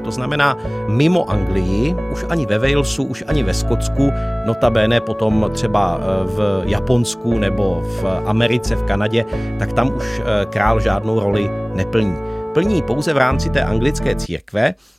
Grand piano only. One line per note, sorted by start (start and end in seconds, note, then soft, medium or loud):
0.00 1.28 A1 soft
0.00 1.27 A2 soft
0.00 0.64 A3 soft
0.00 0.65 F#4 soft
0.00 0.44 B4 soft
0.00 0.65 C#5 medium
0.64 1.11 A3 soft
0.64 1.11 F#4 soft
0.64 1.11 C#5 soft
1.31 3.27 A1 soft
1.31 3.27 A2 soft
1.31 1.77 A3 medium
1.31 1.78 F#4 soft
1.31 1.77 C#5 medium
1.97 2.44 A3 soft
1.97 2.44 F#4 soft
1.97 2.44 C#5 medium
2.63 3.10 A3 soft
2.63 3.10 F#4 soft
2.63 3.10 C#5 medium
3.28 5.25 A1 medium
3.28 5.25 A2 medium
3.28 3.76 A3 medium
3.28 3.76 F#4 medium
3.28 3.76 C#5 medium
3.96 4.43 A3 soft
3.96 4.43 F#4 soft
3.96 4.43 C#5 medium
4.63 5.09 A3 soft
4.63 5.10 F#4 soft
4.63 5.09 C#5 medium
5.30 7.28 E2 soft
5.30 7.28 E3 soft
5.30 5.77 A3 medium
5.30 5.77 E4 medium
5.30 5.77 D5 medium
5.97 6.43 A3 soft
5.97 6.43 E4 soft
5.97 6.43 D5 soft
6.64 7.11 A3 soft
6.64 7.11 E4 soft
6.64 7.11 D5 soft
7.31 9.28 A1 soft
7.31 9.28 A2 soft
7.31 7.78 A3 medium
7.31 7.78 F#4 soft
7.31 7.78 C#5 medium
7.98 8.45 A3 soft
7.98 8.45 F#4 soft
7.98 8.45 C#5 soft
8.65 9.11 A3 soft
8.65 9.12 F#4 soft
8.65 9.12 G#4 medium
9.32 11.28 A1 soft
9.32 11.28 A2 soft
9.32 9.78 A3 medium
9.32 9.79 F#4 soft
9.32 9.79 C#5 medium
10.00 10.46 A3 soft
10.00 10.45 F#4 soft
10.00 10.46 C#5 medium
10.68 11.13 A3 soft
10.68 11.13 F#4 soft
10.68 11.13 C#5 medium
11.33 13.28 A1 soft
11.33 13.28 A2 soft
11.33 11.78 A3 medium
11.33 11.79 F#4 medium
11.33 11.79 C#5 medium
11.99 12.45 A3 soft
11.99 12.45 F#4 soft
11.99 12.45 C#5 medium
12.66 13.12 A3 soft
12.66 13.12 F#4 soft
12.66 13.11 C#5 medium
13.32 14.27 E2 soft
13.32 14.27 E3 soft
13.32 13.78 A3 medium
13.32 13.78 E4 soft
13.32 13.78 D5 medium
13.99 14.27 A3 medium
13.99 14.27 E4 soft
13.99 14.27 D5 medium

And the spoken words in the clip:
To znamená, mimo Anglii, už ani ve Walesu, už ani ve Skotsku, notabene potom třeba eh, v Japonsku nebo v Americe, v Kanadě, tak tam už eh, král žádnou roli neplní. Plní pouze v rámci té anglické církve